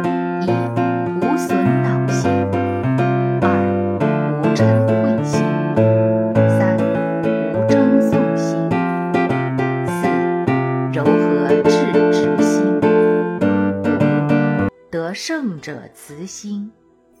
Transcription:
0.04 F3 C4 F4
0.47 A#2 F3 C4 F4
0.76 F3 C4 F4
1.06 F3
1.22 F3 C4 F4
1.49 G3 C4 F4
1.65 C3
2.08 G3 C4 F4
2.24 G2 G3 C4 F4
2.53 G3 C4 F4
2.83 C3
2.98 G3 C4 F4
3.42 G2 G3 C4 F4
4.00 D3 F3 A3 E4
4.43 F3 A3 E4
4.59 A2 F3 A3 E4
4.88 F3 A3 E4
5.18 D3
5.33 F3 A3 E4
5.76 A2 F3 A3 E4
6.35 A2 E3 A3 C#4
6.78 E3 A3 C#4
6.95 E3
7.23 E3 A3 C#4
7.54 A2
7.68 E3 A3 C#4
8.12 E3 A3 C#4
8.71 F3 C4 F4 G4
9.14 C4 F4 G4
9.29 C3 C4 F4 G4
9.58 C4 F4 G4
9.87 F3
10.03 C4 F4 G4
10.47 C3 C4 F4 G4
11.05 F3 A3 D4 A4
11.49 A3 D4 A4
11.64 F3 A3 D4 A4
11.93 A3 D4 A4
12.23 F3
12.38 A3 D4 A4
12.82 F3 A3 D4 A4
13.41 G2 G3 A#3 D4
13.84 G3 A#3 D4
14.00 D3 G3 A#3 D4
14.29 G3 A#3 D4
14.59 G2

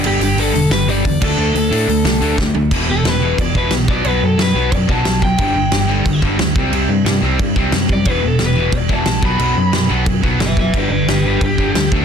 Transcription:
0.04 G1 G2 D3 G3 G4, crash
0.20 G1 G2 D3 G4, open hi-hat
0.36 G1 G2 D3 G3 A4, open hi-hat
0.54 E1 G2 D3, open hi-hat
0.70 G1 G2 D3 B4, snare, open hi-hat
0.86 G1 G2 D3 G3 D5, open hi-hat
1.04 E2 G2 D3, kick, open hi-hat
1.22 D2 D3 A3 D4 A4, kick, crash
1.38 D2 D3 A3 D4
1.55 D2 D3 A3, open hi-hat
1.71 A2 D3 A3 D4, open hi-hat
1.88 D2 D3 A3, open hi-hat
2.04 C2 D3 A3, snare, open hi-hat
2.21 D2 D3 A3 D4, open hi-hat
2.38 D2 D3 A3, kick, snare
2.55 D3 A3, floor tom
2.71 E1 E2 B2 E3, kick, crash
2.88 E1 E2 B2 A4
3.04 E1 E2 B2 B4, snare, crash
3.21 E2 B2 E3
3.38 E1 E2 B2 D5, kick, crash
3.55 E1 E2 B2 E3 B4, kick
3.71 B1 E2 B2, snare, crash
3.88 B1 B2 F#3 B3 D5, kick
4.03 B1 B2 F#3 B3, crash
4.08 B4
4.21 F#2 B2 F#3
4.25 A4
4.38 F#2 B2 F#3, snare, crash
4.42 B4
4.54 B1 B2 F#3 B3
4.71 F#2 B2 F#3 D5, kick, crash
4.88 B1 B2 F#3 B3 A5, kick
5.04 B1 B2 F#3, snare, crash
5.21 B2 F#3 G5, kick
5.38 G1 G2 D3 G3, kick, crash
5.54 G1 G2 D3
5.71 G1 G2 D3, snare, crash
5.87 G2 D3 G3
6.05 G2 D3, kick, crash
6.21 G1 G2 D3 G3, kick
6.37 D2 G2 D3, snare, crash
6.55 C2 C3 G3 C4, kick
6.70 C2 C3 G3 C4, crash
6.89 G2 C3 G3
7.05 G2 C3 G3, snare, crash
7.22 C2 C3 G3 C4
7.39 G2 C3 G3, kick, crash
7.56 C2 C3 G3 C4, kick
7.72 F#2 C3 G3, snare, crash
7.88 C3 G3, kick
7.93 D5
8.05 E1 E2 B2 E3, kick, crash
8.10 B4
8.23 E1 E2 B2
8.27 A4
8.39 E1 E2 B2, snare, crash
8.46 B4
8.55 E2 B2 E3
8.72 E1 E2 B2, kick, crash
8.77 D5
8.88 E1 E2 B2 E3, kick
8.93 A5
9.05 A#1 E2 B2, snare, crash
9.21 B1 B2 F#3 B3 B5, kick
9.38 B1 B2 F#3 B3, crash
9.55 F#2 B2 F#3
9.72 F#2 B2 F#3, snare, crash
9.89 B1 B2 F#3 B3
10.05 F#2 B2 F#3, kick, crash
10.23 B1 B2 F#3 B3, kick
10.39 F#1 B2 F#3 B4 E5, snare, crash
10.57 B2 F#3 B4 E5, kick
10.73 G1 G2 D3 G3, kick, crash
10.77 B4 D5
10.90 G1 G2 D3 B4 D5
11.06 G1 G2 D3 G4 B4, snare, crash
11.24 G2 D3 G3 G4 B4
11.41 G1 G2 D3 G4, kick, crash
11.58 G1 G2 D3 G3, kick
11.74 D2 G2 D3, snare, crash
11.91 D2 D3 A3 D4, kick

